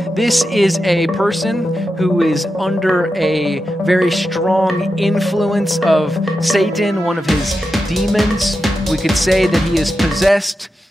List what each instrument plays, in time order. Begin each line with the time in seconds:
Already playing: ambient pad E3
0.07 synth arpeggio sound G3
0.19 synth arpeggio sound E3
0.29 synth arpeggio sound E3
0.41 synth arpeggio sound G3, cross-stick
0.52 synth arpeggio sound F#3
0.64 synth arpeggio sound E3
0.75 synth arpeggio sound G3
0.86 synth arpeggio sound E3
0.97 synth arpeggio sound E3
1.09 synth arpeggio sound G3, cross-stick
1.20 synth arpeggio sound F#3
1.31 synth arpeggio sound E3
1.42 synth arpeggio sound G3
1.54 synth arpeggio sound E3
1.65 synth arpeggio sound E3
1.77 synth arpeggio sound G3
1.87 synth arpeggio sound F#3
1.99 synth arpeggio sound E3
2.10 synth arpeggio sound G3
2.22 synth arpeggio sound E3, cross-stick
2.32 synth arpeggio sound E3
2.44 synth arpeggio sound G3
2.55 synth arpeggio sound F#3
2.67 synth arpeggio sound E3
2.77 synth arpeggio sound G3
2.89 synth arpeggio sound E3, cross-stick
3.00 synth arpeggio sound E3
3.12 synth arpeggio sound G3
3.23 synth arpeggio sound F#3
3.34 synth arpeggio sound E3
3.45 synth arpeggio sound G3
3.57 synth arpeggio sound E3
3.68 synth arpeggio sound E3
3.80 synth arpeggio sound G3
3.90 synth arpeggio sound F#3
4.02 synth arpeggio sound E3, cross-stick
4.13 synth arpeggio sound G3
4.25 synth arpeggio sound E3
4.36 synth arpeggio sound E3
4.47 synth arpeggio sound G3
4.58 synth arpeggio sound F#3
4.70 synth arpeggio sound E3, cross-stick
4.81 synth arpeggio sound G3
4.92 synth arpeggio sound E3
5.03 synth arpeggio sound E3
5.15 synth arpeggio sound G3
5.26 synth arpeggio sound F#3
5.37 synth arpeggio sound E3
5.48 synth arpeggio sound G3
5.60 synth arpeggio sound E3
5.71 synth arpeggio sound E3
5.82 synth arpeggio sound G3, cross-stick
5.93 synth arpeggio sound F#3
6.05 synth arpeggio sound E3
6.16 synth arpeggio sound G3
6.28 synth arpeggio sound E3, cross-stick
6.38 synth arpeggio sound E3, swell
6.50 synth arpeggio sound G3, cross-stick
6.61 synth arpeggio sound F#3
6.73 synth arpeggio sound E3
7.28 ambient pad E3, synth arpeggio sound E3, kick, snare, closed hi-hat, crash, ride, tambourine, sub drop
7.40 sub bass E1, synth arpeggio sound G3, closed hi-hat, tambourine
7.51 sub bass E1, synth arpeggio sound F#3, open hi-hat, tambourine
7.63 synth arpeggio sound E3, cross-stick, closed hi-hat, tambourine
7.74 synth arpeggio sound G3, kick, snare, closed hi-hat, ride, tambourine
7.85 sub bass E1, synth arpeggio sound E3, closed hi-hat, tambourine
7.96 sub bass E1, synth arpeggio sound E3, open hi-hat, tambourine
8.08 synth arpeggio sound G3, closed hi-hat, tambourine
8.19 synth arpeggio sound F#3, kick, snare, closed hi-hat, ride, tambourine
8.31 sub bass E1, synth arpeggio sound E3, cross-stick, closed hi-hat, tambourine
8.41 sub bass E1, synth arpeggio sound G3, open hi-hat, tambourine
8.53 synth arpeggio sound E3, closed hi-hat, tambourine
8.64 synth arpeggio sound E3, kick, snare, closed hi-hat, ride, tambourine
8.76 sub bass E1, synth arpeggio sound G3, closed hi-hat, tambourine
8.86 sub bass E1, synth arpeggio sound F#3, open hi-hat, tambourine
8.98 synth arpeggio sound E3, closed hi-hat, tambourine
9.09 synth arpeggio sound G3, kick, snare, closed hi-hat, ride, tambourine
9.21 sub bass E1, synth arpeggio sound E3, closed hi-hat, tambourine
9.31 sub bass E1, synth arpeggio sound E3, open hi-hat, tambourine
9.43 synth arpeggio sound G3, cross-stick, closed hi-hat, tambourine
9.54 synth arpeggio sound F#3, kick, snare, closed hi-hat, ride, tambourine
9.66 sub bass E1, synth arpeggio sound E3, closed hi-hat, tambourine
9.77 sub bass E1, synth arpeggio sound G3, open hi-hat, tambourine
9.88 synth arpeggio sound E3, closed hi-hat, tambourine
9.99 synth arpeggio sound E3, kick, snare, closed hi-hat, ride, tambourine
10.11 sub bass E1, synth arpeggio sound G3, cross-stick, closed hi-hat, tambourine
10.22 sub bass E1, synth arpeggio sound F#3, open hi-hat, tambourine